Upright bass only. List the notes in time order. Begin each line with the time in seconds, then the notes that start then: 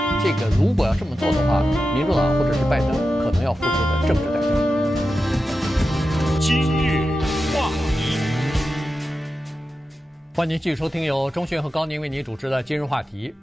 0.11 G#2
0.51 G2
0.91 F2
1.31 C2
1.71 A#1
2.11 F1
2.52 C2
2.92 A#1
3.19 muted upright bass stroke
3.32 F2
3.59 muted upright bass stroke
3.72 D#2
4.13 A#2
4.53 G#2
4.94 G2
5.34 A#2
5.76 D#2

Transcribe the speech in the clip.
这个如果要这么做的话，民主党或者是拜登可能要付出的政治代价。今日话。欢迎继续收听由钟迅和高宁为您主持的今日话题。